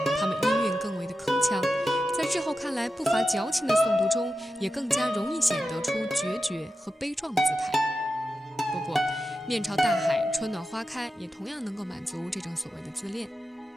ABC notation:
X:1
M:4/4
L:1/8
Q:"Swing" 1/4=99
K:E
V:1 name="Resonator guitar played with a steel bar"
d c3 B c B c- | c2 f2 e4 | d2 B c d3 z | f a3 g f3 |
e3 z4 z |]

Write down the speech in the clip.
他们音韵更为的铿锵，在日后看来不乏矫情的诵读中，也更加容易显得出决绝和悲壮的姿态。不过，面朝大海，春暖花开，也同样能够满足这种所谓的自恋。